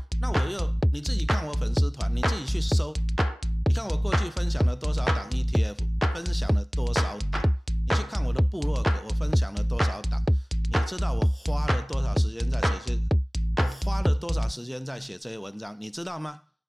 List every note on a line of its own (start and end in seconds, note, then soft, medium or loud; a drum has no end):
0.12 0.31 A1 loud
0.12 closed hi-hat medium
0.35 kick loud
0.35 clap medium
0.59 0.79 A1 medium
0.59 closed hi-hat medium
0.83 kick loud
1.06 1.26 A1 loud
1.06 closed hi-hat medium
1.20 closed hi-hat soft
1.30 kick loud
1.30 clap medium
1.53 1.73 A1 medium
1.53 closed hi-hat medium
1.77 kick loud
2.01 2.20 A1 medium
2.01 closed hi-hat medium
2.24 kick loud
2.24 clap medium
2.48 2.68 A1 medium
2.48 closed hi-hat medium
2.72 kick loud
2.95 3.15 A1 loud
2.95 closed hi-hat medium
3.09 closed hi-hat soft
3.19 kick loud
3.19 clap medium
3.43 3.62 A1 medium
3.43 closed hi-hat medium
3.66 kick loud
3.90 4.09 A1 medium
3.90 closed hi-hat medium
4.13 kick loud
4.13 clap medium
4.37 4.57 A1 medium
4.37 closed hi-hat loud
4.61 kick loud
4.84 5.04 A1 loud
4.84 closed hi-hat medium
4.98 closed hi-hat soft
5.08 kick loud
5.08 clap medium
5.31 5.51 A1 loud
5.31 closed hi-hat medium
5.55 kick loud
5.79 5.98 A1 loud
5.79 closed hi-hat medium
6.02 kick loud
6.02 clap medium
6.26 6.46 A1 medium
6.26 closed hi-hat medium
6.49 kick loud
6.73 6.93 A1 medium
6.73 closed hi-hat medium
6.87 closed hi-hat soft
6.97 kick loud
6.97 clap medium
7.20 7.40 G1 loud
7.20 closed hi-hat medium
7.34 clap medium
7.44 kick loud
7.68 7.87 A1 loud
7.68 closed hi-hat medium
7.91 kick loud
7.91 clap medium
8.15 8.35 A1 loud
8.15 closed hi-hat medium
8.39 kick loud
8.62 8.82 A1 loud
8.62 closed hi-hat medium
8.76 closed hi-hat soft
8.86 kick loud
8.86 clap medium
9.09 9.29 A1 medium
9.09 closed hi-hat medium
9.33 kick loud
9.57 9.76 A1 loud
9.57 closed hi-hat medium
9.80 kick loud
9.80 clap medium
10.04 10.24 A1 medium
10.04 closed hi-hat medium
10.28 kick loud
10.51 10.71 A1 loud
10.51 closed hi-hat medium
10.65 closed hi-hat soft
10.75 kick loud
10.75 clap medium
10.98 11.18 A1 loud
10.98 closed hi-hat medium
11.22 kick loud
11.46 11.65 A1 medium
11.46 closed hi-hat medium
11.69 kick loud
11.69 clap medium
11.93 12.13 A1 medium
11.93 closed hi-hat medium
12.16 kick loud
12.40 12.60 A1 loud
12.40 closed hi-hat medium
12.54 closed hi-hat soft
12.64 kick loud
12.64 clap medium
12.87 13.07 A1 loud
12.87 closed hi-hat medium
13.11 kick loud
13.35 13.54 A1 loud
13.35 closed hi-hat medium
13.58 kick loud
13.58 clap medium
13.72 closed hi-hat soft
13.82 14.01 A1 loud
13.82 closed hi-hat medium
14.05 kick loud
14.29 14.49 A1 loud
14.29 closed hi-hat medium
14.43 closed hi-hat soft